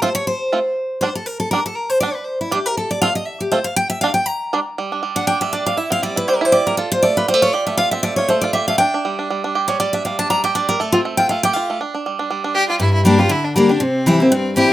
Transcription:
0.02 A3 C4 F4 C5
0.15 C#5
0.27 C5
0.53 A3 C4 F4
1.01 G3 D4 C5
1.15 A4
1.26 A#4
1.40 A4
1.51 G3 D4 A#4
1.66 A4
1.76 A#4
1.90 C5
2.00 G3 D4 D5
2.14 B4
2.25 C5
2.41 E4
2.51 G3 D4 G4
2.66 A#4
2.77 A4
2.91 D5
3.02 A3 C4 F4 F5
3.15 D#5
3.26 E5
3.40 G4
3.52 A3 C4 F4 C5
3.64 F5
3.76 G5
3.90 E5
4.01 G3 D4 F5
4.14 G5
4.26 A#5
4.53 G3 D4
4.78 G3
4.92 D4
5.03 G3
5.16 D4 F#5
5.27 D4 G5
5.41 G3 E5
5.53 D4 D5
5.66 G3 F5
5.77 E4 E5
5.90 C4 F5
6.03 G3 D5
6.16 E4 B4
6.28 G3 C5
6.36 A#4
6.41 E4 C5
6.52 G4 D5
6.67 G3 A#4
6.77 F4 A4
6.92 C5
7.03 A3 D5
7.17 F4 B4
7.28 G3 C5
7.34 A3
7.42 F4 C#5
7.54 G4 D5
7.67 A3 E5
7.77 F4 F5
7.91 C4 E5
8.03 A3 D5
8.16 F4 C#5
8.29 A3 C5
8.41 F4 D5
8.53 G4 E5
8.68 A3 F5
8.78 D4 G5
8.94 D4
9.05 G3
9.19 D4
9.30 G3
9.44 D4
9.55 G4
9.68 G3 C#5
9.80 G3 D5
9.93 D4 E5
10.05 G3 F5
10.19 D4 A5
10.30 G3 A#5
10.44 G4 G5
10.55 D4 D5
10.69 G3 A#4
10.80 A3 A4
10.92 C4 F4
11.05 A3
11.17 F4 G5
11.29 A3 F5
11.43 G4 G5
11.53 F4 F5
11.70 A3
11.81 D4
11.94 D4
12.06 G3
12.19 D4
12.30 G3
12.44 D4
12.55 G4
12.69 G3 F4
12.80 G2 E4
12.94 E4
13.05 G3 A#3 D4 G4
13.19 D4 F4 G4
13.29 D3 E4
13.45 D4
13.56 G3 A#3 D4 G4
13.69 D4 G4
13.80 C3 C4
14.06 E3 G3 C4 E4
14.20 A#3 C4 E4
14.31 G2 C4
14.56 E3 G3 C4 E4 G4

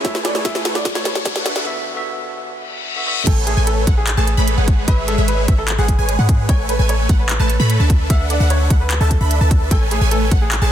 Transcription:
Already playing: riser
0.04 A3 E4 G#4 A4 B4 C#5 E5 G#5, kick, snare, closed hi-hat
0.15 snare
0.25 D5, snare, closed hi-hat
0.34 A3 E4 G#4 A4 B4 C#5 G#5, snare
0.45 E5, kick, snare, closed hi-hat
0.55 snare
0.65 A3 A4 B4 C#5 F#5, snare, closed hi-hat
0.75 D5, snare
0.85 kick, snare, closed hi-hat
0.95 A3 A4 B4 C#5 A5, snare
1.05 snare, closed hi-hat
1.15 snare
1.25 D4 A4 B4 E5 F#5, kick, snare, closed hi-hat
1.36 snare
1.46 snare, closed hi-hat
1.56 snare
1.65 D3 B3 F#4 E5
1.95 D3 B3 F#4 E5
2.46 reverse cymbal
2.96 D3 B3 F#4 E5
3.06 D3 B3 F#4 E5
3.27 A1 A3 A4 B4 C#5 G#5, kick, closed hi-hat, crash
3.47 G#4, closed hi-hat
3.57 A1 A3 A4 B4 C#5 G#5
3.67 A4, closed hi-hat
3.87 A1 A3 A4 B4 F#5, kick, closed hi-hat
3.97 G#4
4.07 clap, closed hi-hat
4.17 A1 A3 G#4 A4 B4 C#5 A5
4.27 closed hi-hat
4.37 A1 A3 A4 B4 C#5 B5
4.48 closed hi-hat
4.58 G#1 G#3 G#4 B4 C#5 F#5
4.68 kick, closed hi-hat
4.88 G#1 G#3 G#4 B4 C#5 E5, kick, closed hi-hat
5.08 A4, closed hi-hat
5.18 G#1 G#3 G#4 B4 C#5 E5
5.28 B4, closed hi-hat
5.48 G#1 G#3 B4 E5, kick, closed hi-hat
5.58 A4
5.68 clap, closed hi-hat
5.78 G#1 G#3 G#4 B4 C#5 F#5
5.88 kick, closed hi-hat
5.99 G#1 G#3 G#4 B4 C#5 G#5
6.09 closed hi-hat
6.19 G#2 G#3 G#4 B4 C#5 F#5
6.29 kick, closed hi-hat
6.49 A1 A3 C#5 G#5, kick, closed hi-hat
6.69 B4, closed hi-hat
6.79 A1 A3 A4 B4 C#5 G#5
6.89 C#5, closed hi-hat
7.09 A1 A3 B4 C#5 F#5, kick, closed hi-hat
7.19 B4
7.29 clap, closed hi-hat
7.40 A1 A3 A4 B4 C#5 A5
7.50 closed hi-hat
7.60 A2 A3 A4 B4 C#5 B5
7.70 closed hi-hat
7.80 D2 D4 A4 B4 E5 A5
7.90 kick, closed hi-hat
8.10 D2 D4 A4 B4 E5 F#5, kick, closed hi-hat
8.30 D5, closed hi-hat
8.40 D2 D4 A4 B4 E5 F#5
8.50 C#5, closed hi-hat
8.70 D2 D4 A4 B4 E5 F#5, kick, closed hi-hat
8.81 B4
8.91 clap, closed hi-hat
9.01 D2 D4 A4 B4 E5 A5
9.11 kick, closed hi-hat
9.21 D2 D4 A4 B4 E5 B5
9.31 closed hi-hat
9.41 D2 D4 A4 B4 E5 A5
9.51 kick, closed hi-hat
9.71 A1 A3 A4 G#5, kick, closed hi-hat, ride
9.91 G#4, closed hi-hat
10.01 A1 A3 A4 B4 C#5 G#5
10.11 A4, closed hi-hat
10.31 A1 A4 C#5 F#5, kick, closed hi-hat
10.42 G#4
10.52 clap, closed hi-hat
10.62 A1 A3 G#4 A4 B4 C#5 A5

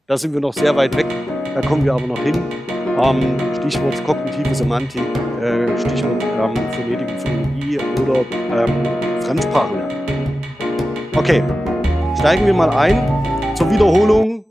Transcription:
0.56 F#3 A#3 D#4 F4, high conga, high timbale
0.75 high conga
0.91 F#3 A#3 D#4 F4, high conga, high timbale, low timbale
1.10 high conga, high timbale
1.27 F#3 B3 C#4 D#4, high conga
1.45 high conga, high timbale
1.63 high conga, high timbale, low timbale
1.81 high conga
1.98 high conga, high timbale
2.15 G#3 A#3 D4 F4, high conga, high timbale
2.34 high conga, low timbale
2.51 high conga, high timbale
2.68 F#3 A#3 D#4 F4, high conga, high timbale
2.85 F#3 A#3 D#4 F4, high conga
3.03 F#3 A#3 D#4 F4, high conga, high timbale, low timbale
3.20 F#3 A#3 D#4 F4, high conga, high timbale
3.38 F#3 A#3 D#4 F4, high conga, high timbale
3.57 high conga
3.73 F#3 A#3 D#4 F4, high conga, high timbale, low timbale
3.92 high conga, high timbale
4.09 F#3 B3 C#4 D#4, high conga
4.27 high conga, high timbale
4.45 high conga, high timbale, low timbale
4.63 high conga
4.80 high conga, high timbale
4.97 G#3 A#3 D4 F4, high conga, high timbale
5.15 high conga, high timbale
5.33 high conga
5.49 F#3 A#3 D#4 F4, high conga
5.67 F#3 A#3 D#4 F4, high conga, low timbale
5.84 F#3 A#3 D#4 F4, high conga, low timbale
6.02 F#3 A#3 D#4 F4, low timbale
6.20 F#3 A#3 D#4 G#4, high conga, high timbale
6.39 high conga
6.55 F#3 A#3 D#4 F#4, high conga, high timbale, low timbale
6.73 high conga, high timbale
6.90 F#3 B3 C#4 D#4, high conga
7.08 high conga, high timbale
7.26 high conga, high timbale, low timbale
7.44 high conga
7.61 high conga, high timbale
7.78 G#3 A#3 D4 F4, high conga, high timbale
7.97 high conga, low timbale
8.15 high conga, high timbale
8.30 F#3 A#3 D#4 F4, high conga, high timbale
8.49 F#3 A#3 D#4 F4 F#5, high conga
8.66 F#3 A#3 D#4 F4 F5, high conga, high timbale, low timbale
8.84 F#3 A#3 D#4 F4 D#5, high timbale
9.01 F#3 A#3 D#4 F4, high conga, high timbale
9.20 high conga
9.36 F#3 A#3 D#4 G#4, high conga, high timbale, low timbale
9.55 high conga, high timbale
9.72 F#3 B3 C#4 D#4, high conga
9.90 high conga, high timbale
10.08 high conga, high timbale, low timbale
10.26 high conga
10.43 high conga, high timbale
10.59 G#3 A#3 D4 F4, high conga, high timbale
10.78 high conga, low timbale
10.96 high conga, high timbale
11.12 F#3 A#3 D#4 F4, high conga, high timbale
11.30 F#3 A#3 D#4 F4, high conga, high timbale
11.48 F#3 A#3 D#4 F#4, low conga
11.65 F#3 A#3 D#4 F4 F#5, low conga, low timbale
11.83 D#2 F#3 A#3 C#4 F4 F5, high conga, high timbale
12.02 G#5, high conga
12.18 F#3 A#3 C#4 F4, high conga, high timbale, low timbale
12.36 A#1 F#5, high conga, high timbale
12.53 F#3 A#3 C#4 G#4, high conga
12.72 F#5, high conga, high timbale
12.88 A1 F#3 A#3 C#4 D#4, high conga, high timbale, low timbale
13.08 A5, high conga
13.24 G3 B3 C#4 E4, high conga, high timbale
13.42 G5, high conga, high timbale
13.54 F#5
13.59 G3 B3 C#4 E4 G5, high conga, low timbale
13.77 E2, high conga, high timbale
13.94 G3 B3 C#4 E4, high conga, high timbale
14.13 A1, high conga

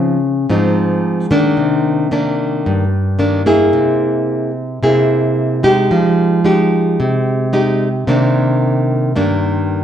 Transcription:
Already playing: C#3 F3 C4 D#4
0.49 G#2 F3 C4 D#4
1.31 D#3 A#3 D4
1.57 C3
2.11 D#3 A#3 D4
2.66 G2
3.19 D#3 A#3 D4
3.46 A#3 E4 G#4
3.73 C3
4.83 C3 A#3 E4 G#4
5.63 G#3 D#4 G4
5.91 F3
6.44 G#3 D#4 G4
7.00 C3
7.53 G#3 D#4 G4
8.07 C3 D#3 A#3 D4
9.16 G2 D#3 A#3 D4

